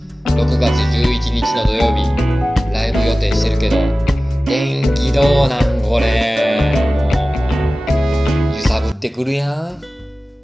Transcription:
0.25 fingered electric bass D2, clean electric guitar D3, horn section D3 B3 F#4, grand piano B3 F#4 A4, closed hi-hat
0.31 grand piano D5
0.51 closed hi-hat
0.66 clean electric guitar D4 F#4 B4, closed hi-hat
1.04 fingered electric bass A1, clean electric guitar A2, marimba B5, kick, cross-stick, closed hi-hat
1.27 closed hi-hat
1.42 clean electric guitar D4 F#4 B4, marimba A5, closed hi-hat
1.65 kick
1.77 clean electric guitar C#3, horn section E3 C#4 G#4, grand piano B3 E4, marimba G#5, closed hi-hat
1.81 fingered electric bass C#2, grand piano G#4 C#5
2.04 closed hi-hat
2.18 fingered electric bass B1, clean electric guitar B2 B3 E4 G#4, closed hi-hat
2.41 marimba F#5, muted clean electric guitar stroke
2.56 fingered electric bass G#1, clean electric guitar G#2, kick, cross-stick, closed hi-hat
2.79 closed hi-hat
2.94 fingered electric bass G#1, clean electric guitar G#2 B3 E4 G#4, marimba E5, open hi-hat
3.29 clean electric guitar A2, horn section C#3 A3 E4, grand piano A3 E4, closed hi-hat
3.34 fingered electric bass A1, grand piano G#4 C5
3.42 grand piano C#5
3.55 closed hi-hat
3.70 clean electric guitar C#4 E4 G#4, marimba C#5, closed hi-hat
4.08 fingered electric bass C#2, clean electric guitar C#3, kick, cross-stick, closed hi-hat
4.31 closed hi-hat
4.46 clean electric guitar C#4 E4 G#4, closed hi-hat
4.70 closed hi-hat
4.82 fingered electric bass B1, clean electric guitar B2, horn section D3 B3 F#4, grand piano A3 D4 F#4, closed hi-hat
4.88 grand piano B4
5.07 closed hi-hat
5.22 fingered electric bass A1, clean electric guitar A2 D4 F#4 A4, closed hi-hat
5.45 muted clean electric guitar stroke, closed hi-hat
5.58 fingered electric bass B1, clean electric guitar B2, marimba C5, kick, cross-stick, closed hi-hat
5.62 marimba C#5
5.83 closed hi-hat
5.99 clean electric guitar D4 F#4 A4, open hi-hat
6.21 cross-stick
6.35 horn section B2 A3 D4, grand piano A3 F#4 D5, marimba D5, closed hi-hat
6.41 grand piano B4
6.59 fingered electric bass D2, clean electric guitar D3, closed hi-hat
6.73 fingered electric bass C#2, clean electric guitar C#3 B3 F#4 A4, marimba E5, closed hi-hat
7.12 fingered electric bass C#2, clean electric guitar C#3, horn section D3 B3 F#4, marimba F#5, kick, cross-stick, closed hi-hat
7.35 fingered electric bass B1, clean electric guitar B2, closed hi-hat
7.51 fingered electric bass D2, clean electric guitar D3 B3 F#4 A4, closed hi-hat
7.87 fingered electric bass C#2, clean electric guitar C#3, horn section E3 C#4 G#4, grand piano B3 E4, marimba E5, closed hi-hat
7.91 grand piano C#5 G#5
8.13 muted clean electric guitar stroke, closed hi-hat
8.27 fingered electric bass D2, clean electric guitar D3 B3 E4 G#4, closed hi-hat
8.65 fingered electric bass C#2, horn section C#3 B3 E4, clean electric guitar C#3, kick, cross-stick, closed hi-hat

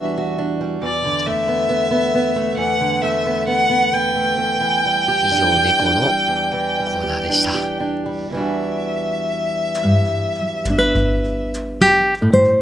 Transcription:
Already playing: upright bass E2, steel-string acoustic guitar E2 E3 G3 D4 F#4, violin E5
0.18 steel-string acoustic guitar F#4
0.38 steel-string acoustic guitar D4
0.61 steel-string acoustic guitar G3
0.82 steel-string acoustic guitar E2, violin D5
1.04 steel-string acoustic guitar D3
1.26 steel-string acoustic guitar A3, violin E5
1.48 steel-string acoustic guitar B3
1.69 steel-string acoustic guitar B3
1.91 steel-string acoustic guitar B3
2.15 steel-string acoustic guitar B3
2.36 steel-string acoustic guitar A3
2.57 steel-string acoustic guitar E2, violin F#5
2.80 steel-string acoustic guitar D3
3.02 steel-string acoustic guitar A3, violin E5
3.26 steel-string acoustic guitar B3
3.47 steel-string acoustic guitar B3, violin F#5
3.70 steel-string acoustic guitar B3
3.93 steel-string acoustic guitar B3, violin G5
4.16 steel-string acoustic guitar A3
4.38 steel-string acoustic guitar E2
4.60 steel-string acoustic guitar E3
4.85 steel-string acoustic guitar G3
5.08 steel-string acoustic guitar G4
5.32 steel-string acoustic guitar D4
5.56 steel-string acoustic guitar G4
5.80 steel-string acoustic guitar D4
6.05 steel-string acoustic guitar G3
6.28 steel-string acoustic guitar E2
6.53 steel-string acoustic guitar E3
6.80 steel-string acoustic guitar G3
7.03 steel-string acoustic guitar G4
7.29 steel-string acoustic guitar D4
7.55 steel-string acoustic guitar G4
7.80 steel-string acoustic guitar D4
8.06 steel-string acoustic guitar G3
8.30 steel-string acoustic guitar E2 E3, violin E5
8.34 steel-string acoustic guitar G3 D4 F#4

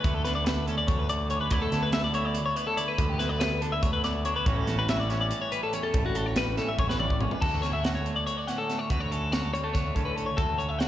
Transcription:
Already playing: clean electric guitar D3 D4 B4
0.04 clean electric guitar D2 A3, picked electric bass D2, kick, closed hi-hat
0.14 clean electric guitar A4
0.25 clean electric guitar D4 B4, snare, closed hi-hat
0.35 clean electric guitar D5
0.45 clean electric guitar A3 B4, snare, closed hi-hat
0.66 clean electric guitar D3 C#4 A4, closed hi-hat
0.78 clean electric guitar D5
0.87 picked electric bass D2, clean electric guitar C#5, kick, closed hi-hat
0.99 clean electric guitar B4
1.09 clean electric guitar A3 D5, closed hi-hat
1.30 clean electric guitar D2 C#4 C#5, closed hi-hat
1.41 clean electric guitar B4
1.50 clean electric guitar D2 D3 B3 E4 D5, picked electric bass D2, kick, closed hi-hat
1.62 clean electric guitar A4
1.72 picked electric bass D2, clean electric guitar E4, snare, closed hi-hat
1.83 clean electric guitar B4
1.92 clean electric guitar B3 E5, snare, closed hi-hat
2.04 clean electric guitar D5
2.13 clean electric guitar D3 E4 C#5, closed hi-hat
2.25 clean electric guitar D5
2.35 closed hi-hat
2.46 clean electric guitar C#5
2.56 clean electric guitar B3 B4, closed hi-hat
2.67 clean electric guitar A4
2.77 clean electric guitar D2 E4 D5, closed hi-hat
2.88 clean electric guitar B4
2.98 clean electric guitar D2 B3, picked electric bass D2, kick, closed hi-hat
3.09 clean electric guitar G4
3.19 clean electric guitar E4 B4, snare, closed hi-hat
3.29 clean electric guitar D5
3.40 clean electric guitar B3 B4, snare, closed hi-hat
3.61 clean electric guitar D3 D4 A4, closed hi-hat
3.72 clean electric guitar E4 E5
3.83 picked electric bass D2, clean electric guitar C#5, kick, closed hi-hat
3.93 clean electric guitar B4
4.04 clean electric guitar B3 D5, snare, closed hi-hat
4.25 clean electric guitar D2 D4 C#5, closed hi-hat
4.36 clean electric guitar E4 B4
4.46 picked electric bass A1, clean electric guitar A2 E3 G3 C#4 F#4 C#5, kick, closed hi-hat
4.57 clean electric guitar A4
4.67 picked electric bass A1, clean electric guitar F#4, snare, closed hi-hat
4.79 clean electric guitar B4
4.89 clean electric guitar G3 E5, snare, closed hi-hat
5.00 clean electric guitar D5
5.10 clean electric guitar E3 C#4 C#5, snare, closed hi-hat
5.21 clean electric guitar D5
5.31 closed hi-hat
5.42 clean electric guitar C#5
5.52 clean electric guitar G3 B4, closed hi-hat
5.63 clean electric guitar A4
5.73 clean electric guitar E2 C#4 C#5, closed hi-hat
5.83 clean electric guitar A4
5.93 picked electric bass A1, clean electric guitar A2 G3, kick, closed hi-hat
6.06 clean electric guitar F#4
6.15 clean electric guitar F#4 A4, closed hi-hat
6.26 clean electric guitar C#5
6.36 clean electric guitar G3 B4, snare, closed hi-hat
6.57 clean electric guitar E3 C#4 A4, snare, closed hi-hat
6.68 clean electric guitar E5
6.79 picked electric bass A1, clean electric guitar C#5, kick
6.89 clean electric guitar B4, snare
7.00 clean electric guitar G3 D5, mid tom
7.10 kick
7.21 clean electric guitar E2 C#4 C#5, floor tom
7.31 clean electric guitar B4, floor tom
7.42 picked electric bass D2, clean electric guitar D2 F#4 A4, kick, crash
7.62 clean electric guitar C#4 C#5, snare, closed hi-hat
7.73 clean electric guitar E5
7.84 clean electric guitar F#4 F#5, snare, closed hi-hat
7.95 clean electric guitar C#5
8.06 clean electric guitar D3 A3, closed hi-hat
8.16 clean electric guitar D5
8.27 clean electric guitar C#5, closed hi-hat
8.37 clean electric guitar D5
8.48 clean electric guitar A2 C#4 F#5, snare, closed hi-hat
8.58 clean electric guitar A4
8.70 clean electric guitar A3, snare, closed hi-hat
8.79 clean electric guitar C#5
8.90 picked electric bass D2, clean electric guitar D2 F#4 B4, kick, closed hi-hat
9.00 clean electric guitar C#5
9.12 clean electric guitar C#4 A4, closed hi-hat
9.32 clean electric guitar F#4 C#5, snare, closed hi-hat
9.43 clean electric guitar A4
9.53 clean electric guitar D3 G3 C#5, closed hi-hat
9.63 clean electric guitar A3 A4
9.74 picked electric bass D2, clean electric guitar C#5, kick, snare, closed hi-hat
9.95 clean electric guitar A2 C#4 A4, picked electric bass D3, kick, closed hi-hat
10.05 clean electric guitar B4
10.16 clean electric guitar A3 A4, closed hi-hat
10.26 clean electric guitar C#5
10.36 clean electric guitar D2 F#4 A4, picked electric bass D2, kick, closed hi-hat
10.58 clean electric guitar C#4 C#5, closed hi-hat
10.69 clean electric guitar E5
10.79 clean electric guitar F#4 F#5, snare, closed hi-hat

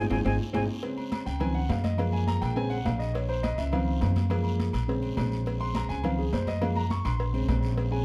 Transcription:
0.10 upright bass G#1, grand piano G#3 C4 D#4, alto saxophone C4, flute G#5, high bongo, high conga, high timbale, long guiro
0.25 upright bass G#1, grand piano G#3 C4 D#4, alto saxophone C4, flute G#5, high bongo, high conga, high timbale, long guiro
0.53 upright bass G#1, grand piano G#3 C4 D#4, alto saxophone C4, flute G#5, high bongo, high conga, high timbale, long guiro
0.83 grand piano C#3 G#3 C4, cowbell, high conga, low agogo, long guiro
0.98 high conga, low agogo
1.12 cowbell, high conga, low timbale, low agogo, short guiro
1.26 upright bass C#2, grand piano G5, high conga, low agogo, short guiro
1.40 grand piano D#3 F3 C4 G#5, cowbell, high conga, low conga, low agogo, long guiro
1.55 grand piano F#5, high conga
1.69 upright bass F#2, grand piano F5, cowbell, high conga, low timbale, low agogo, short guiro
1.84 grand piano D#5, cowbell, high conga, low agogo, short guiro
1.97 grand piano F3 G#3 A#3 F5, cowbell, high conga, low agogo, long guiro
2.13 grand piano G#5, high conga, low agogo
2.27 grand piano A#5, cowbell, high conga, low timbale, short guiro
2.41 upright bass A#1, grand piano G5, cowbell, high conga, low agogo, short guiro
2.55 grand piano C#3 G#3 C4 G#5, cowbell, high conga, long guiro
2.70 grand piano F#5, high conga, low agogo
2.85 upright bass A#1, grand piano F5, cowbell, high conga, low timbale, low agogo, short guiro
2.99 grand piano D#5, high conga, short guiro
3.14 grand piano C#5, cowbell, high conga, low agogo, long guiro
3.29 grand piano C5, high conga, low agogo
3.43 grand piano D#5, cowbell, high conga, low timbale, low agogo, short guiro
3.58 upright bass C#2, grand piano E5, high conga, low agogo, short guiro
3.72 grand piano D#3 F3 C4 F5, cowbell, high conga, low conga, low agogo, long guiro
3.88 high conga
4.01 upright bass F#2, cowbell, high conga, low timbale, low agogo, short guiro
4.16 cowbell, high conga, low agogo, short guiro
4.30 grand piano F3 G#3 A#3, cowbell, high conga, low agogo, long guiro
4.44 high conga, low agogo
4.59 cowbell, high conga, low timbale, short guiro
4.73 upright bass A#1, cowbell, high conga, low agogo, short guiro
4.88 grand piano C#3 G#3 C4, cowbell, high conga, long guiro
5.02 high conga, low agogo
5.17 upright bass A#1, cowbell, high conga, low timbale, low agogo, short guiro
5.32 high conga, short guiro
5.46 cowbell, high conga, low agogo, long guiro
5.60 grand piano C6, high conga, low agogo
5.75 grand piano A#5, cowbell, high conga, low timbale, low agogo, short guiro
5.89 upright bass C#2, grand piano G#5, high conga, low agogo, short guiro
6.03 grand piano D#3 F3 C4 F5, cowbell, high conga, low conga, low agogo, long guiro
6.18 grand piano G#4, high conga
6.32 upright bass F#2, grand piano C5, cowbell, high conga, low timbale, low agogo, short guiro
6.47 grand piano D#5, cowbell, high conga, low agogo, short guiro
6.61 grand piano F3 G#3 A#3 F5, cowbell, high conga, low agogo, long guiro
6.76 grand piano A#5, high conga, low agogo
6.90 grand piano C#6, cowbell, high conga, low timbale, short guiro
7.05 upright bass A#1, grand piano C6, cowbell, high conga, low agogo, short guiro
7.19 cowbell, high conga, long guiro
7.33 grand piano C#3 G#3 C4, high conga, low agogo
7.48 upright bass A#1, cowbell, high conga, low timbale, low agogo, short guiro
7.63 high conga, short guiro
7.77 cowbell, high conga, low agogo, long guiro
7.91 grand piano C#3 G#3 C4 G#5, high conga, low agogo

